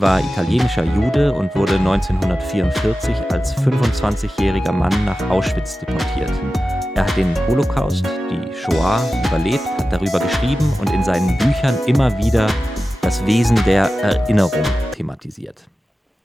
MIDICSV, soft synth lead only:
0, 0, Header, 1, 2, 480
1, 0, Start_track
1, 0, Tempo, 540541
1, 53, Time_signature, 4, 2, 24, 8
1, 13265, End_track
2, 0, Start_track
2, 0, Title_t, "Soft synth lead"
2, 0, Program_c, 0, 80
2, 51, Note_on_c, 0, 80, 112
2, 533, Note_on_c, 0, 78, 105
2, 547, Note_off_c, 0, 80, 0
2, 903, Note_on_c, 0, 76, 89
2, 916, Note_off_c, 0, 78, 0
2, 1015, Note_on_c, 0, 75, 99
2, 1028, Note_off_c, 0, 76, 0
2, 1494, Note_on_c, 0, 80, 105
2, 1507, Note_off_c, 0, 75, 0
2, 1974, Note_on_c, 0, 76, 97
2, 1988, Note_off_c, 0, 80, 0
2, 2341, Note_on_c, 0, 75, 87
2, 2354, Note_off_c, 0, 76, 0
2, 2694, Note_on_c, 0, 76, 96
2, 2707, Note_off_c, 0, 75, 0
2, 3653, Note_off_c, 0, 76, 0
2, 3890, Note_on_c, 0, 80, 121
2, 4371, Note_on_c, 0, 78, 109
2, 4385, Note_off_c, 0, 80, 0
2, 4739, Note_on_c, 0, 76, 92
2, 4752, Note_off_c, 0, 78, 0
2, 4847, Note_off_c, 0, 76, 0
2, 4852, Note_on_c, 0, 75, 96
2, 5331, Note_on_c, 0, 78, 105
2, 5345, Note_off_c, 0, 75, 0
2, 5806, Note_off_c, 0, 78, 0
2, 5812, Note_on_c, 0, 78, 105
2, 6181, Note_on_c, 0, 75, 95
2, 6195, Note_off_c, 0, 78, 0
2, 6535, Note_on_c, 0, 73, 91
2, 6548, Note_off_c, 0, 75, 0
2, 7494, Note_off_c, 0, 73, 0
2, 7676, Note_on_c, 0, 78, 70
2, 7735, Note_on_c, 0, 76, 98
2, 7749, Note_off_c, 0, 78, 0
2, 8105, Note_on_c, 0, 78, 100
2, 8119, Note_off_c, 0, 76, 0
2, 8216, Note_on_c, 0, 80, 114
2, 8229, Note_off_c, 0, 78, 0
2, 8581, Note_on_c, 0, 78, 99
2, 8594, Note_off_c, 0, 80, 0
2, 8934, Note_on_c, 0, 76, 91
2, 8947, Note_off_c, 0, 78, 0
2, 9414, Note_off_c, 0, 76, 0
2, 9649, Note_on_c, 0, 80, 123
2, 10019, Note_on_c, 0, 78, 103
2, 10032, Note_off_c, 0, 80, 0
2, 10130, Note_on_c, 0, 76, 96
2, 10143, Note_off_c, 0, 78, 0
2, 10606, Note_off_c, 0, 76, 0
2, 10611, Note_on_c, 0, 76, 80
2, 11059, Note_off_c, 0, 76, 0
2, 11574, Note_on_c, 0, 78, 102
2, 11940, Note_on_c, 0, 80, 95
2, 11954, Note_off_c, 0, 78, 0
2, 12052, Note_on_c, 0, 78, 97
2, 12066, Note_off_c, 0, 80, 0
2, 12421, Note_on_c, 0, 75, 89
2, 12435, Note_off_c, 0, 78, 0
2, 12897, Note_off_c, 0, 75, 0
2, 12903, Note_on_c, 0, 75, 94
2, 13265, Note_off_c, 0, 75, 0
2, 13265, End_track
0, 0, End_of_file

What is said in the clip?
war italienischer Jude und wurde 1944 als 25-jähriger Mann nach Auschwitz deportiert. Er hat den Holocaust, die Shoah, überlebt, hat darüber geschrieben und in seinen Büchern immer wieder das Wesen der Erinnerung thematisiert.